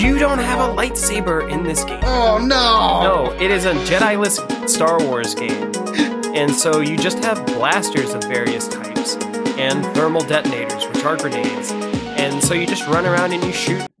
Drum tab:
HH |----------------|----------------|--x---x---x---x-|--x---x---x---x-|
SH |----------------|----------------|x-xxx-xxx-xxx-xx|x-xxx-xxx-xxx-xx|
SD |----------------|----------------|o---o---o---o---|o---o---o---o---|
CG |----------------|----------------|----------------|----------------|
BD |----------------|----------------|----------------|----------------|

HH |--x---x---x---x-|--x---x---x---x-|--x---x---x---x-|
SH |x-xxx-xxx-xxx-xx|x-xxx-xxx-xxx-xx|x-xxx-xxx-xxx-xx|
SD |o---o---o---o---|o---o---o---o---|o-o-o-o-o-o-o-o-|
CG |----------------|----------------|----O----O----O-|
BD |----------------|----------------|o---o---o---o---|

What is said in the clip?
you don't have a lightsaber in this game. Oh no! no it is a jedi-less star wars game. And so you just have blasters of various types and thermal detonators which are grenades. And so you just run around and you shoot